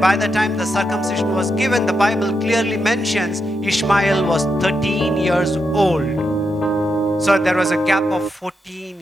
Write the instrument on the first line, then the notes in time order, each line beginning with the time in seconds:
tine electric piano
Already playing: G2 A3 D4 F#4 D5
0.60 B5
0.74 F#5 A5
0.89 D5 F#5
1.03 B4 D5
1.18 G2 A3 D4 G4 B4
1.77 A3 D4 G4 B4
3.82 D2 D3 A3 D4 F#4 D5
4.11 A3 D4 F#4 D5
5.00 D#2 D#3 A#3 D#4 G4 C#5
6.18 G#2 D#4 G#4 C5
6.61 D#4 G#4 C5
7.65 D#4 G#4 C5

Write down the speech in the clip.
by the time the circumcision was given, the Bible clearly mentions Ishmael was 13 years old. So there was a gap of 14